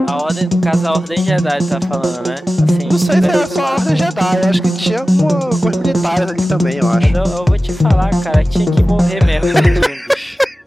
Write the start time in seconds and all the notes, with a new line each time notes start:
0.08 F3, closed hi-hat
0.19 closed hi-hat
0.30 F3, open hi-hat
0.41 F3, closed hi-hat
0.51 F#3, closed hi-hat
0.63 F3, closed hi-hat
0.73 F3, open hi-hat
0.85 closed hi-hat
0.95 F3, closed hi-hat
1.06 closed hi-hat
1.17 F#3, open hi-hat
1.28 D#3, closed hi-hat
1.38 F3, closed hi-hat
1.50 closed hi-hat
1.60 F3, open hi-hat
1.71 F3, closed hi-hat
1.82 F#3, closed hi-hat
1.93 F3, closed hi-hat
2.04 F3, open hi-hat
2.15 closed hi-hat
2.25 F3, closed hi-hat
2.37 closed hi-hat
2.47 F#3, open hi-hat
2.58 D#3, closed hi-hat
2.69 F3, closed hi-hat
2.80 closed hi-hat
2.90 F3, open hi-hat
3.02 F3, closed hi-hat
3.12 F#3, closed hi-hat
3.24 F3, closed hi-hat
3.34 F3, open hi-hat
3.45 closed hi-hat
3.56 F3, closed hi-hat
3.67 closed hi-hat
3.77 F#3, open hi-hat
3.89 D#3, closed hi-hat
3.99 F3, closed hi-hat
4.11 closed hi-hat
4.21 F3, open hi-hat
4.32 F3, closed hi-hat
4.43 F#3, closed hi-hat
4.54 F3, closed hi-hat
4.64 F3, open hi-hat
4.76 closed hi-hat
4.86 F3, closed hi-hat
4.98 closed hi-hat
5.08 F#3, open hi-hat
5.19 D#3, closed hi-hat
5.30 F3, closed hi-hat
5.41 closed hi-hat
5.51 F3, open hi-hat
5.63 F3, closed hi-hat
5.73 F#3, closed hi-hat
5.84 F3, closed hi-hat
5.95 F3, open hi-hat
6.06 closed hi-hat
6.16 F3, closed hi-hat
6.28 closed hi-hat
6.38 F#3, open hi-hat
6.50 D#3, closed hi-hat
6.60 F3, closed hi-hat
6.71 closed hi-hat
6.82 F3, open hi-hat
6.93 F3, closed hi-hat
7.03 F3, kick, closed hi-hat
7.15 F3, closed hi-hat
7.25 F3, open hi-hat
7.37 closed hi-hat
7.47 F3, kick, closed hi-hat
7.58 closed hi-hat
7.69 F3, open hi-hat
7.80 D#3, closed hi-hat
7.90 F3, kick, closed hi-hat
8.02 F3, closed hi-hat
8.12 F3, open hi-hat
8.24 closed hi-hat
8.34 F3, kick, closed hi-hat
8.45 closed hi-hat
8.56 F3, open hi-hat
8.67 D#3, closed hi-hat
8.77 F3, kick, closed hi-hat
8.89 F3, closed hi-hat
8.99 F3, open hi-hat
9.11 closed hi-hat
9.21 F3, kick, closed hi-hat
9.32 closed hi-hat
9.43 F3, open hi-hat
9.54 D#3, closed hi-hat
9.64 F3, kick, closed hi-hat
9.76 F3, closed hi-hat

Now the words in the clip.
A ordem, no caso, a Ordem Jedi tá falando, né? Assim, Não sei se grande é só a. Ordem Jedi, eu acho que tinha alguma- alguns militares ali também, eu acho. eu, eu vou te falar, cara, tinha que morrer mesmo tudinho, bicho.